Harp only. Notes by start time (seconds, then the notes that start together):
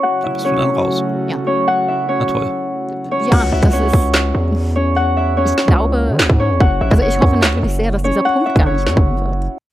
Already playing: C#4 E4 C#5 E5
0.03 F#4 F#5
0.24 E4 E5
0.45 C#4 C#5
1.47 C#4 C#5
1.68 F#4 F#5
1.88 E4 E5
2.09 C#4 C#5
3.11 C#4 C#5
3.32 F#4 F#5
3.53 E4 E5
3.73 C#4 C#5
4.76 C#4 C#5
4.96 F#4 F#5
5.17 E4 E5
5.37 C#4 C#5
6.40 C#4 C#5
6.60 F#4 F#5
6.81 E4 E5
7.02 C#4 C#5
8.04 C#4 C#5
8.25 F#4 F#5
8.46 E4 E5
8.66 C#4 C#5